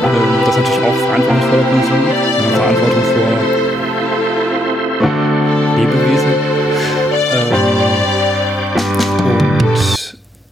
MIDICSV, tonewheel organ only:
0, 0, Header, 1, 2, 480
1, 0, Start_track
1, 0, Key_signature, 0, "major"
1, 0, Tempo, 831831
1, 21, Time_signature, 6, 3, 24, 8
1, 5746, End_track
2, 0, Start_track
2, 0, Title_t, "Tonewheel organ"
2, 0, Program_c, 0, 16
2, 20, Note_on_c, 0, 83, 68
2, 22, Note_on_c, 0, 67, 64
2, 22, Note_on_c, 0, 71, 62
2, 23, Note_on_c, 0, 76, 65
2, 734, Note_off_c, 0, 71, 0
2, 734, Note_off_c, 0, 83, 0
2, 748, Note_on_c, 0, 82, 65
2, 752, Note_on_c, 0, 72, 57
2, 1447, Note_off_c, 0, 67, 0
2, 1458, Note_off_c, 0, 82, 0
2, 1459, Note_off_c, 0, 72, 0
2, 1466, Note_on_c, 0, 72, 64
2, 1466, Note_on_c, 0, 84, 79
2, 1467, Note_on_c, 0, 69, 58
2, 1470, Note_on_c, 0, 60, 70
2, 2878, Note_off_c, 0, 76, 0
2, 2889, Note_off_c, 0, 72, 0
2, 2891, Note_off_c, 0, 60, 0
2, 2901, Note_on_c, 0, 74, 66
2, 2901, Note_on_c, 0, 78, 64
2, 4319, Note_off_c, 0, 84, 0
2, 4320, Note_off_c, 0, 69, 0
2, 4326, Note_off_c, 0, 78, 0
2, 4337, Note_on_c, 0, 79, 62
2, 4339, Note_on_c, 0, 72, 67
2, 4340, Note_on_c, 0, 86, 73
2, 5052, Note_off_c, 0, 72, 0
2, 5062, Note_on_c, 0, 67, 59
2, 5746, Note_off_c, 0, 67, 0
2, 5746, Note_off_c, 0, 74, 0
2, 5746, Note_off_c, 0, 79, 0
2, 5746, Note_off_c, 0, 86, 0
2, 5746, End_track
0, 0, End_of_file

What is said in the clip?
ähm, das ist natürlich auch verantwortungsvoller Konsum, ja, Verantwortung vor Lebewesen. Ähm, und